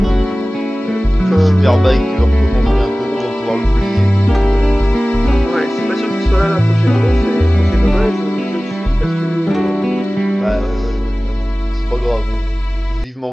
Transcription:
X:1
M:4/4
L:1/16
Q:"Swing 16ths" 1/4=92
K:F#phr
V:1 name="String section"
E16- | E16- | E16- | E16 |
E16 |]
V:2 name="Felt piano"
[A,CF]8- [A,CF]2 [A,CF]6 | [_B,DG]8- [B,DG]2 [B,DG]6 | [B,CG]8- [B,CG]2 [B,CG]6 | [G,DF]8- [G,DF]2 [G,DF]6 |
[A,CF]16 |]
V:3 name="Clean electric guitar"
F z2 C2 A, z F,3 F2 C z A,2 | G z2 D2 _B, z G,3 G2 D z B,2 | C z2 A,2 G, z E,3 C2 A, z G,2 | D z2 B,2 G, z E,3 D2 B, z G,2 |
z16 |]
V:4 name="Sub bass" clef=bass
F,,, z4 z F,,, z F,,3 F,,, z C,,2 F,,, | G,,, z4 z G,,, z G,,2 G,,,3 G,,, z D,,, | A,,, z4 z A,,, z A,,3 A,,, z E,,2 A,,, | E,,, z4 z E,,, z8 z |
F,,,16 |]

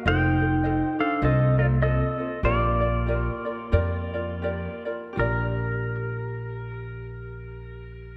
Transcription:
X:1
M:4/4
L:1/8
Q:"Swing" 1/4=89
K:Bb
V:1 name="Pedal steel guitar"
[cg]3 [Af] [Ae] [Fd] [Ae]2 | [Fd]6- [Fd] z | B8 |]
V:2 name="Ukulele"
[FAce] [FAc] [FAce] [FAc] [FAce] [FAc] [FAce] [FAc] | [FGBd] [FBd] [FGBd] [FBd] [FGBd] [FBd] [FGBd] [FBd] | [FGBd]8 |]
V:3 name="Vibraphone"
E3 D C B, C2 | B,6- B, z | G8 |]
V:4 name="Upright bass" clef=bass
F,,,4 C,,4 | B,,,4 F,,4 | B,,,8 |]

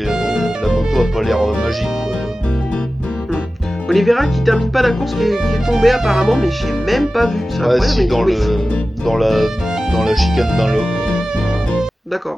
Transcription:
X:1
M:4/4
L:1/8
Q:"Swing" 1/4=201
K:Bb
V:1 name="Violin"
f3 d c A2 B | c2 d e4 z | z8 | z8 |
z2 B d2 f g f | =e d6 z | z8 | z6 d2 |
f g2 a g f2 d- | d6 c2 |]
V:2 name="Steel-string acoustic guitar"
[D,F,B,DA] [B,DA] [D,F,B,DA] z [D,F,B,DA] z [D,F,B,DA] z | [E,G,CGB] [CGB] [E,G,CGB] z [E,G,CGB] z [E,G,CGB] z | [C,G,B,=EG] [B,EG] [C,G,B,EG] z [C,G,B,EG] z [C,G,B,EG] z | [F,CEA] [CEA] [F,CEA] z [F,CEA] z [F,CEA] z |
[D,F,B,DG] [B,DG] [D,F,B,DG] z [D,F,B,DG] z [D,F,B,DG] z | [C,G,B,=EG] [B,EG] [C,G,B,EG] z [C,G,B,EG] z [C,G,B,EG] z | [F,CEA] [CEA] [F,CEA] z [F,CEA] z [F,CEA] z | [D,F,B,DA] [B,DA] [D,F,B,DA] z [D,F,B,DA] z [D,F,B,DA] z |
[F,CEA] [CEA] [F,CEA] z [F,CEA] z [F,CEA] z | [F,_A,DFB] [DFB] [F,A,DFB] z [F,A,DFB] z [F,A,DFB] z |]
V:3 name="Upright bass" clef=bass
B,,,4 F,,,4 | E,,4 B,,,4 | C,,2 C,,2 D,,2 =E,,2 | F,,4 C,,4 |
B,,,4 F,,,4 | C,,4 G,,,4 | F,,2 F,,,2 G,,,2 A,,,2 | B,,,4 F,,,4 |
F,,2 E,,2 D,,2 C,,2 | B,,,2 G,,,2 _A,,,2 B,,,2 |]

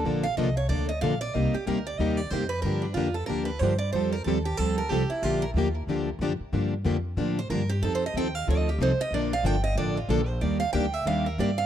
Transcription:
X:1
M:4/4
L:1/8
Q:"Swing" 1/4=185
K:Bb
V:1 name="Steel-string acoustic guitar"
z f e _d =d e f d | e G B d e d c _c | B D F A B _c =c d | c B A G A B G =E |
F B z6 | z4 z c B G | (3A c e g f e G c e | d f g e d F A c |
[K:Eb] d f g _f =f B d f |]
V:2 name="Steel-string acoustic guitar"
[D,F,B,DA] z [D,F,B,DA] z [D,F,B,DA] z [D,F,B,DA] z | [C,G,B,EG] z [C,G,B,EG] z [C,G,B,EG] z [C,G,B,EG] z | [D,F,B,DG] z [D,F,B,DG] z [D,F,B,DG] z [D,F,B,DG] z | [F,G,CGA] z [F,G,CGA] z [F,G,CGA] z [F,G,CGA] z |
[D,F,B,DG] z [D,F,B,DG] z [D,F,B,DG] z [D,F,B,DG] z | [D,F,B,DG] z [D,F,B,DG] z [D,F,B,DG] z [D,F,B,DG] z | [F,CEA] z [F,CEA] z [F,CEA] z [F,CEA] z | [D,F,B,DA] z [D,F,B,DA] z [D,F,B,DA] z [D,F,B,DA] z |
[K:Eb] [E,G,B,DG] z [E,G,B,DG] z [E,G,B,DG] z [E,G,B,DG] z |]
V:3 name="Steel-string acoustic guitar"
[D,F,B,DA] z [D,F,B,DA] z [D,F,B,DA] z [D,F,B,DA] z | [C,G,B,EG] z [C,G,B,EG] z [C,G,B,EG] z [C,G,B,EG] z | [D,F,B,DG] z [D,F,B,DG] z [D,F,B,DG] z [D,F,B,DG] z | [F,G,CFA] z [F,G,CFA] z [F,G,CFA] z [F,G,CFA] z |
[D,F,B,DG] z [D,F,B,DG] z [D,F,B,DG] z [D,F,B,DG] z | [D,F,B,DG] z [D,F,B,DG] z [D,F,B,DG] z [D,F,B,DG] z | [F,CEA] z [F,CEA] z [F,CEA] z [F,CEA] z | [D,F,B,DA] z [D,F,B,DA] z [D,F,B,DA] z [D,F,B,DA] z |
[K:Eb] [E,G,B,DG] z [E,G,B,DG] z [E,G,B,DG] z [E,G,B,DG] z |]
V:4 name="Upright bass" clef=bass
B,,,2 C,,2 D,,2 B,,,2 | C,, z D,,2 E,,2 F,,2 | G,,2 F,,2 D,,2 G,,2 | z2 E,,2 D,,2 C,, z |
B,,,2 E,,2 D,,2 _G,, z | G,,2 F,,2 A,,2 G,,2 | F,,2 E,,2 D,,2 C,, z | B,,,2 G,,,2 A,,,2 B,,,2 |
[K:Eb] E,,2 D,,2 E,,2 G,,2 |]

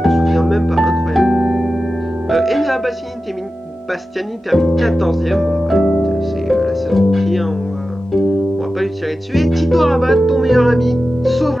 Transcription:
X:1
M:6/8
L:1/8
Q:3/8=52
K:Em
V:1 name="Felt piano"
g2 a g3 | e2 z4 | c2 d e2 c | B3 z3 |
z B A B2 c |]
V:2 name="Felt piano" clef=bass
E,,3 [G,B,F]3- | [G,B,F]6 | E,,3 [G,DG]3 | G,,3 [G,DG]3 |
E,,3 B,,3 |]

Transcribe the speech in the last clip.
m'en souviens Mm. même pas, incroyable. Euh, Enea Bastianini termine, termine 14ème, bon bah écoute, euh, c'est euh, la saison rookie, hein, on va, on va pas lui tirer dessus. Et Tito Rabat, ton meilleur ami, sauve